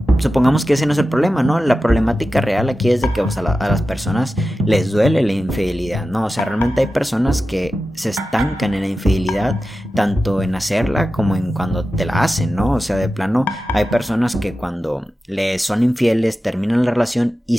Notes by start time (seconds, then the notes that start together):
0.00 taiko high
0.08 taiko, taiko mid, taiko high
0.32 taiko mid, taiko high
0.45 taiko mid, taiko high
0.54 taiko mid, taiko high
0.77 taiko mid, taiko high
0.91 taiko mid, taiko high
0.99 taiko mid, taiko high
1.13 taiko mid
1.22 taiko mid, taiko high
1.35 taiko mid
1.45 taiko mid, taiko high
1.67 taiko mid, taiko high
1.81 taiko high
1.90 taiko, taiko high
2.13 taiko low-mid, taiko high
2.26 taiko high
2.35 taiko low-mid, taiko high
2.58 taiko low-mid, taiko high
2.71 taiko high
2.80 taiko low-mid, taiko high
3.02 taiko rim, taiko, taiko high
3.25 taiko low-mid, taiko high
3.47 taiko, taiko low-mid, taiko high
3.61 taiko high
3.69 taiko, taiko low-mid, taiko mid, taiko high
3.93 taiko high
4.06 taiko low-mid, taiko mid, taiko high
4.15 taiko high
4.37 taiko low-mid, taiko mid, taiko high
4.51 taiko high
4.60 taiko low-mid, taiko mid, taiko high
4.73 taiko low-mid, taiko mid
4.83 taiko high
4.97 taiko high
5.05 taiko low-mid, taiko mid, taiko high
5.28 taiko high
5.40 taiko high
5.49 taiko, taiko high
5.86 taiko high
5.94 taiko low-mid, taiko high
6.30 taiko high
6.39 taiko rim, taiko high
6.60 taiko rim, taiko
6.75 taiko high
6.84 taiko high
7.19 taiko high
7.27 taiko, taiko high
7.64 taiko high
7.73 taiko mid, taiko high
8.09 taiko high
8.17 taiko rim, taiko high
8.39 taiko rim, taiko
8.52 taiko high
8.61 taiko high
8.96 taiko high
9.05 taiko, taiko low-mid, taiko high
9.29 taiko rim
9.41 taiko high
9.50 taiko low-mid, taiko high
9.85 taiko high
9.94 taiko low-mid, taiko high
10.08 taiko low-mid
10.16 taiko, taiko low-mid
10.29 taiko high
10.38 taiko low-mid, taiko high
10.82 taiko, taiko high
10.96 taiko low-mid, taiko mid
11.18 taiko low-mid, taiko mid, taiko high
11.27 taiko low-mid, taiko mid, taiko high
11.49 taiko low-mid, taiko mid
11.62 taiko low-mid, taiko mid, taiko high
11.71 taiko, taiko low-mid, taiko mid, taiko high
11.84 taiko high
11.93 taiko, taiko low-mid, taiko mid
12.06 taiko high
12.15 taiko low-mid, taiko mid, taiko high
12.38 taiko low-mid, taiko mid
12.50 taiko high
12.59 taiko, taiko high
12.94 taiko high
13.03 taiko low-mid, taiko high
13.38 taiko high
13.47 taiko rim, taiko high
13.69 taiko rim, taiko
13.82 taiko high
13.91 taiko high
14.26 taiko high
14.35 taiko, taiko high